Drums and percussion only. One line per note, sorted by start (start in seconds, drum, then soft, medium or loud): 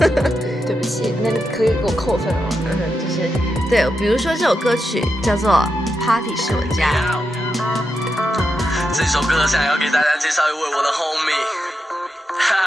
0.20 kick medium
0.20 closed hi-hat medium
0.26 closed hi-hat medium
0.31 closed hi-hat medium
0.36 closed hi-hat soft
0.41 closed hi-hat medium
0.62 closed hi-hat medium
0.83 snare loud
0.83 closed hi-hat medium
1.04 snare medium
1.04 closed hi-hat medium
1.25 closed hi-hat medium
1.30 closed hi-hat medium
1.36 cross-stick loud
1.36 closed hi-hat medium
1.41 closed hi-hat medium
1.46 closed hi-hat medium
1.67 kick loud
1.67 closed hi-hat medium
1.88 kick medium
1.88 snare loud
1.88 closed hi-hat medium
1.88 open hi-hat medium
1.99 closed hi-hat soft
2.09 closed hi-hat medium
2.30 kick loud
2.30 closed hi-hat medium
2.51 snare loud
2.51 closed hi-hat medium
2.61 closed hi-hat soft
2.72 closed hi-hat medium
3.35 kick loud
3.35 closed hi-hat medium
3.56 kick medium
3.56 closed hi-hat medium
3.61 closed hi-hat medium
3.66 closed hi-hat medium
3.72 closed hi-hat soft
3.77 closed hi-hat medium
3.98 closed hi-hat medium
4.19 snare loud
4.19 closed hi-hat medium
4.40 snare medium
4.40 closed hi-hat medium
4.61 closed hi-hat medium
4.66 closed hi-hat medium
4.71 cross-stick loud
4.71 closed hi-hat medium
4.77 closed hi-hat medium
4.81 closed hi-hat medium
5.03 kick loud
5.03 closed hi-hat medium
5.24 kick medium
5.24 snare loud
5.24 closed hi-hat medium
5.45 closed hi-hat medium
5.66 closed hi-hat medium
5.87 snare loud
5.87 closed hi-hat medium
5.94 closed hi-hat medium
6.01 closed hi-hat soft
6.08 closed hi-hat medium
6.29 closed hi-hat medium
6.39 cross-stick loud
6.39 closed hi-hat soft
6.49 kick loud
6.49 closed hi-hat medium
6.71 kick loud
6.71 closed hi-hat medium
6.92 kick medium
6.92 closed hi-hat medium
6.97 closed hi-hat medium
7.02 closed hi-hat medium
7.07 closed hi-hat soft
7.12 closed hi-hat medium
7.34 closed hi-hat medium
7.54 snare loud
7.54 closed hi-hat medium
7.75 snare medium
7.75 closed hi-hat medium
7.96 closed hi-hat medium
8.02 closed hi-hat medium
8.07 cross-stick loud
8.07 closed hi-hat medium
8.12 closed hi-hat medium
8.17 closed hi-hat medium
8.38 kick loud
8.38 closed hi-hat medium
8.59 kick medium
8.59 snare loud
8.59 closed hi-hat medium
8.59 open hi-hat medium
8.70 closed hi-hat soft
8.80 closed hi-hat medium
9.01 kick loud
9.01 closed hi-hat medium
9.22 snare loud
9.22 closed hi-hat medium
9.33 closed hi-hat soft
9.44 closed hi-hat medium